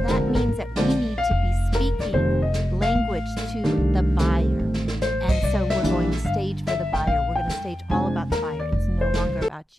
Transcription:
0.00 0.18 F1 medium
0.08 0.32 D3 soft
0.08 0.33 F3 soft
0.08 0.33 G#3 soft
0.08 0.33 C4 medium
0.08 0.28 A#4 medium
0.08 snare soft
0.08 hi-hat pedal soft
0.21 0.34 A#1 soft
0.28 0.36 A4 medium
0.34 0.48 G#1 medium
0.34 0.77 A#4 medium
0.34 snare soft
0.48 1.27 A#1 medium
0.48 brush sweep soft
0.48 kick soft
0.76 0.89 D3 medium
0.76 0.89 F3 medium
0.76 0.89 G#3 soft
0.76 0.90 C4 medium
0.76 1.19 D5 medium
0.76 snare medium
0.76 ride medium
0.89 hi-hat pedal soft
1.18 1.69 F5 loud
1.31 1.96 F1 medium
1.31 brush sweep soft
1.31 kick soft
1.72 2.02 A#4 medium
1.72 snare soft
1.72 hi-hat pedal soft
1.99 2.12 E1 medium
1.99 2.05 D5 medium
1.99 snare soft
2.13 2.92 F1 medium
2.13 2.39 D#3 medium
2.13 2.38 G3 soft
2.13 2.39 A3 soft
2.13 2.39 C4 medium
2.13 2.39 C5 medium
2.13 brush sweep soft
2.13 kick soft
2.42 2.84 D#5 medium
2.54 snare medium
2.54 hi-hat pedal medium
2.81 5.09 F5 loud
2.81 snare soft
2.95 3.74 A1 medium
2.95 brush sweep soft
2.95 kick soft
3.36 snare soft
3.36 hi-hat pedal soft
3.64 4.16 D#3 medium
3.64 4.17 G3 medium
3.64 4.17 A3 soft
3.64 4.17 D4 medium
3.64 snare soft
3.77 4.56 C2 medium
3.77 brush sweep soft
3.77 kick soft
4.19 4.82 D#3 soft
4.19 4.82 G3 soft
4.19 4.82 A3 soft
4.19 4.83 C4 medium
4.19 snare soft
4.19 hi-hat pedal soft
4.59 5.38 A1 medium
4.74 snare soft
4.88 snare medium
5.02 5.30 C5 medium
5.02 snare soft
5.02 hi-hat pedal soft
5.28 5.42 D#5 medium
5.28 kick medium
5.28 crash medium
5.42 5.81 C2 medium
5.42 5.69 D5 medium
5.42 brush sweep soft
5.42 kick soft
5.70 6.27 E5 medium
5.70 snare medium
5.70 ride medium
5.83 6.22 A#1 medium
5.83 6.08 E3 medium
5.83 6.08 G3 medium
5.83 6.09 A#3 medium
5.83 6.09 D4 medium
5.83 hi-hat pedal soft
6.11 snare soft
6.25 6.89 G1 medium
6.25 6.32 F5 medium
6.25 brush sweep soft
6.25 kick soft
6.67 6.92 E5 medium
6.67 snare soft
6.67 hi-hat pedal soft
6.93 7.06 A1 medium
6.93 7.08 G5 medium
6.93 snare soft
7.07 7.46 A#1 medium
7.07 7.33 F5 medium
7.07 brush sweep soft
7.07 kick soft
7.36 7.92 G5 medium
7.48 7.87 F2 medium
7.48 snare medium
7.48 hi-hat pedal medium
7.90 8.28 F1 medium
7.90 8.15 F3 soft
7.90 8.15 G#3 soft
7.90 8.15 C4 soft
7.90 8.16 D4 soft
7.90 8.16 G#5 medium
7.90 brush sweep soft
7.90 kick soft
8.30 8.69 D#2 medium
8.30 8.57 A#4 medium
8.30 snare soft
8.30 hi-hat pedal soft
8.60 9.01 D5 medium
8.72 9.23 F1 medium
8.72 brush sweep soft
8.72 kick soft
9.01 9.43 C5 medium
9.14 snare medium
9.14 hi-hat pedal soft
9.26 9.39 C2 medium
9.40 9.48 D#2 medium
9.40 9.48 A4 loud
9.40 snare soft

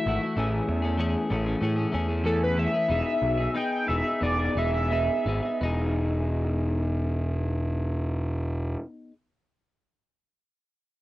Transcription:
0.00 0.94 E5 loud
0.06 0.17 G#1 medium
0.06 0.36 E3 medium
0.06 0.25 A3 medium
0.06 0.24 E4 medium
0.06 0.22 F#4 medium
0.23 0.37 A3 soft
0.23 0.38 E4 medium
0.23 0.35 F#4 medium
0.37 0.60 A1 medium
0.37 0.97 E3 medium
0.37 0.84 A3 medium
0.37 0.83 C#4 medium
0.37 0.82 G#4 medium
0.68 1.15 E2 medium
0.82 0.98 A3 medium
0.82 0.98 C#4 medium
0.82 1.00 G#4 medium
0.98 1.30 E3 medium
0.98 1.29 A3 medium
0.98 1.30 C#4 medium
0.98 1.32 G#4 medium
1.30 1.54 A1 medium
1.30 1.60 E3 medium
1.30 1.47 A3 medium
1.30 1.46 C#4 medium
1.30 1.46 G#4 medium
1.46 1.60 A3 soft
1.46 1.61 C#4 medium
1.46 1.63 G#4 medium
1.61 1.85 A2 medium
1.61 1.91 E3 medium
1.61 1.78 A3 medium
1.61 1.76 C#4 medium
1.61 1.76 G#4 medium
1.76 1.91 A3 medium
1.76 1.93 C#4 medium
1.76 1.94 G#4 medium
1.92 2.66 E2 medium
1.92 2.24 E3 medium
1.92 2.09 A3 medium
1.92 2.08 C#4 medium
1.92 2.08 G#4 medium
2.08 2.24 A3 soft
2.08 2.24 C#4 medium
2.08 2.26 G#4 medium
2.24 2.56 E3 medium
2.24 2.56 A3 medium
2.24 2.57 C#4 medium
2.24 2.59 G#4 medium
2.24 2.40 A4 loud
2.44 2.57 B4 medium
2.56 2.93 E3 medium
2.56 2.75 A3 medium
2.56 2.73 C#4 medium
2.56 2.73 G#4 medium
2.56 3.53 E5 medium
2.73 2.88 A3 medium
2.73 2.87 C#4 medium
2.73 2.91 G#4 medium
2.88 3.01 E1 medium
2.88 3.53 B3 medium
2.88 3.39 D#4 medium
2.88 3.36 G#4 medium
3.22 3.46 B1 medium
3.38 3.54 D#4 soft
3.38 3.56 G#4 medium
3.54 3.86 B3 medium
3.54 3.88 D#4 medium
3.54 3.89 G#4 medium
3.54 3.71 G5 medium
3.72 3.87 G5 medium
3.87 4.01 E1 medium
3.87 4.20 B3 medium
3.87 4.06 D#4 medium
3.87 4.03 G#4 medium
3.87 4.21 E5 medium
4.04 4.21 D#4 soft
4.04 4.23 G#4 medium
4.21 4.47 E1 medium
4.21 4.56 B3 medium
4.21 4.41 D#4 medium
4.21 4.38 G#4 medium
4.21 4.55 D5 medium
4.39 4.57 D#4 medium
4.39 4.58 G#4 medium
4.55 5.08 E1 medium
4.55 4.89 B3 medium
4.55 4.76 D#4 medium
4.55 4.73 G#4 medium
4.55 5.60 E5 loud
4.74 4.91 D#4 soft
4.74 4.92 G#4 medium
4.91 5.25 B3 medium
4.91 5.26 D#4 medium
4.91 5.27 G#4 medium
5.26 5.39 G#1 medium
5.26 5.60 B3 medium
5.26 5.44 D#4 medium
5.26 5.41 G#4 medium
5.43 5.60 D#4 soft
5.43 5.59 G#4 medium
5.61 8.75 E1 medium
5.61 9.11 B3 medium
5.61 9.13 D#4 medium
5.65 9.15 G#4 medium

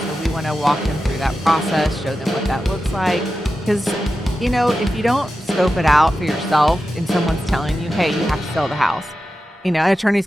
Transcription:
0.05 open hi-hat medium
0.25 kick loud
0.25 open hi-hat medium
0.46 open hi-hat medium
0.66 snare loud
0.66 open hi-hat loud
0.85 kick medium
0.85 open hi-hat medium
1.05 kick loud
1.05 open hi-hat medium
1.25 kick medium
1.25 open hi-hat medium
1.46 snare loud
1.46 open hi-hat medium
1.67 snare medium
1.77 snare medium
1.86 kick loud
1.86 closed hi-hat medium
2.06 closed hi-hat medium
2.25 snare loud
2.25 closed hi-hat medium
2.46 kick medium
2.46 closed hi-hat medium
2.66 kick loud
2.66 closed hi-hat medium
2.86 kick medium
2.86 closed hi-hat medium
3.06 snare loud
3.06 closed hi-hat medium
3.25 closed hi-hat medium
3.45 kick loud
3.45 closed hi-hat medium
3.66 closed hi-hat medium
3.86 snare loud
3.86 closed hi-hat medium
4.06 kick medium
4.06 closed hi-hat medium
4.26 kick loud
4.26 closed hi-hat medium
4.47 kick medium
4.47 closed hi-hat medium
4.67 snare medium
4.67 closed hi-hat medium
4.87 kick loud
4.87 closed hi-hat medium
5.08 closed hi-hat medium
5.28 closed hi-hat medium
5.48 snare loud
5.48 closed hi-hat medium
5.67 kick medium
5.67 closed hi-hat medium
5.88 kick loud
5.88 closed hi-hat medium
6.07 kick medium
6.07 closed hi-hat soft
6.27 snare loud
6.27 closed hi-hat medium
6.48 closed hi-hat medium
6.68 kick loud
6.68 closed hi-hat medium
6.88 closed hi-hat medium
7.08 snare loud
7.08 closed hi-hat medium
7.29 kick medium
7.29 closed hi-hat medium
7.49 kick loud
7.49 closed hi-hat medium
7.69 kick medium
7.69 closed hi-hat medium
7.90 snare medium
8.01 snare medium
8.10 snare medium
8.21 snare medium
8.29 kick medium
8.29 crash medium

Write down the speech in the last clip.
so we want to walk them through that process, show them what that looks like. Because, you know, if you don't scope it out for yourself and someone's telling you, hey, you have to sell the house, you know, attorneys